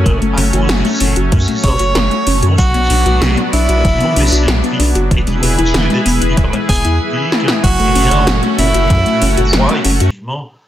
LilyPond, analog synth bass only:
\new Staff \with { instrumentName = "Analog synth bass" } { \clef bass \time 4/4 \key fis \minor \tempo 4 = 95 fis,,16 fis,,16 fis,,16 fis,,16 fis,,16 r16 fis,,16 fis,,16 fis,16 r16 fis,,16 fis,,16 fis,,16 r16 fis,,16 fis,16 | b,,16 b,,16 b,,16 b,,16 b,,16 r16 b,,16 b,,16 fis,,16 r16 b,,16 b,,16 b,,16 r16 b,,16 fis,,16 | e,,16 e,,16 e,,16 e,,16 e,,16 r16 e,,16 e,,16 d,,16 r16 e,,16 e,16 r4 | fis,,16 fis,,16 fis,,16 fis,,16 fis,,16 r16 fis,,16 fis,,16 fis,16 r16 fis,,16 fis,,16 fis,,16 r16 fis,,16 fis,16 | }